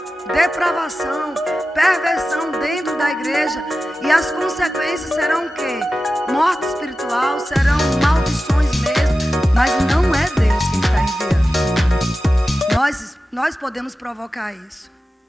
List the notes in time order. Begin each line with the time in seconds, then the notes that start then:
Already playing: F#4 G#5
0.06 D#4 F#6, cabasa
0.19 C#5, cabasa
0.29 F#4 A#4 C#5 D#5
0.43 cabasa
0.53 cabasa
0.66 F#4 A#4 C#5 D#5, cabasa
0.90 F#5, cabasa
1.00 F#4 A#4 C#5 D#5, cabasa
1.13 cabasa
1.36 D#5, cabasa
1.46 F#4 A#4 C#5 F5, cabasa
1.60 cabasa
1.83 F#4 A#4 C#5 D#5, cabasa
1.94 cabasa
2.06 F#5, cabasa
2.17 F#4 A#4 C#5 D#5
2.30 cabasa
2.40 cabasa
2.53 F#4 A#4 C#5 D#5, cabasa
2.77 cabasa
2.87 F#4 A#4 C#5 D#5, cabasa
3.00 A#5, cabasa
3.10 A#5
3.24 cabasa
3.34 F#4 A#4 C#5 F#5, cabasa
3.47 A#5, cabasa
3.70 F#4 A#4 C#5 D#5, cabasa
3.81 cabasa
3.94 cabasa
4.04 F#4 A#4 C#5 D#5
4.18 cabasa
4.28 cabasa
4.41 F#4 A#4 C#5 D#5, cabasa
4.64 cabasa
4.75 F#4 A#4 C#5 D#5, cabasa
4.88 cabasa
5.11 D#5, cabasa
5.21 F#4 A#4 C#5 F5, cabasa
5.35 cabasa
5.45 F#4
5.58 F#4 G#4 B4 D#5, cabasa
5.69 cabasa
5.81 F#5, cabasa
5.92 F#4 G#4 B4 D#5
6.05 G#5, cabasa
6.15 B4, cabasa
6.28 F#4 G#4 B4 C#5, cabasa
6.40 G#5
6.52 cabasa
6.62 F#4 G#4 B4 D#5, cabasa
6.75 cabasa
6.99 F#4 G#4 B4 C#5, cabasa
7.09 cabasa
7.22 F#4 G#4 B4 F5, cabasa
7.46 cabasa
7.56 D#2 D#6, kick, closed hi-hat, crash, ride, cabasa
7.69 snare, closed hi-hat, cabasa
7.79 F#4 A#4 C#5 D#5, snare, open hi-hat, ride
7.92 A#1, closed hi-hat, cabasa
8.02 kick, snare, clap, closed hi-hat, ride, cabasa
8.16 F#4 A#4 C#5 D#5, closed hi-hat, cabasa
8.26 A#1, open hi-hat, ride
8.39 closed hi-hat, cabasa
8.49 F#4 A#4 C#5 D#5, kick, closed hi-hat, ride, cabasa
8.63 closed hi-hat, cabasa
8.73 C#2, snare, open hi-hat, ride
8.86 D#5, closed hi-hat, cabasa
8.96 F#4 A#4 C#5 F5, kick, snare, clap, closed hi-hat, ride, cabasa
9.09 D#2, closed hi-hat, cabasa
9.20 snare, open hi-hat, ride
9.33 F#4 A#4 C#5 D#5, closed hi-hat, cabasa
9.43 kick, closed hi-hat, ride, cabasa
9.56 F#5, snare, closed hi-hat, cabasa
9.67 F#4 A#4 C#5 D#5, open hi-hat, ride
9.80 F#2, clap, closed hi-hat, ride, cabasa
9.90 kick, snare, clap, closed hi-hat, ride, cabasa
10.03 F#4 A#4 C#5 D#5, closed hi-hat, cabasa
10.14 F#1, open hi-hat, ride
10.27 closed hi-hat, cabasa
10.37 F#2 F#4 A#4 C#5 D#5, kick, closed hi-hat, ride, cabasa
10.50 A#5, snare, closed hi-hat, cabasa
10.61 F#1 A#5, open hi-hat, ride
10.73 F#2, snare, closed hi-hat, cabasa
10.84 F#4 A#4 C#5 F#5, kick, snare, clap, closed hi-hat, ride, cabasa
10.97 C#2 A#5, closed hi-hat, cabasa
11.07 open hi-hat, ride
11.20 F#4 A#4 C#5 D#5, closed hi-hat, cabasa
11.31 D#2, kick, closed hi-hat, ride, cabasa
11.44 snare, closed hi-hat, cabasa
11.54 F#4 A#4 C#5 D#5, snare, open hi-hat, ride
11.67 A#1, closed hi-hat, cabasa
11.77 kick, snare, clap, closed hi-hat, ride, cabasa
11.91 F#4 A#4 C#5 D#5, closed hi-hat, cabasa
12.01 A#1, open hi-hat, ride
12.14 closed hi-hat, cabasa
12.24 F#4 A#4 C#5 D#5, kick, closed hi-hat, ride, cabasa
12.38 closed hi-hat, cabasa
12.47 C#2, snare, open hi-hat, ride
12.61 D#5, closed hi-hat, cabasa
12.71 F#4 A#4 C#5 F5, kick, snare, clap, closed hi-hat, ride, cabasa